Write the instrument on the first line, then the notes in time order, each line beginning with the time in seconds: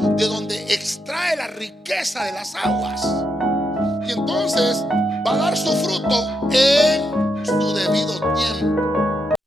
grand piano
0.00 G#2 D#3 G#3 C4 D#5
0.05 G#4
2.20 G#5
2.63 C#2 F#5
3.02 E3 G#3 C#4 E5
3.40 E3 G#3 C#4 F#5
3.76 G#2 E5
4.17 E3 G#3 C#4
4.34 D#5
4.53 E3 G#3 C#4 E5
4.91 G#2 F#5
5.28 D#3 G#3 C4 E5
5.67 D#3 G#3 C4 D#5
6.04 C#2 E5
6.42 E3 G#3 C#4
6.77 E3 G#3 C#4 D#5
7.13 G#2 C#5
7.48 D#3 G#3 D#4 B4
7.86 D#3 G#3 D#4 D#5
8.22 D#2 C#5
8.61 D#3 G#3 D#4
8.77 B4
8.95 D#3 G#3 D#4 C#5
9.31 D#5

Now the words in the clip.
de donde extrae la riqueza de las aguas. Y entonces va a dar su fruto en su debido tiempo.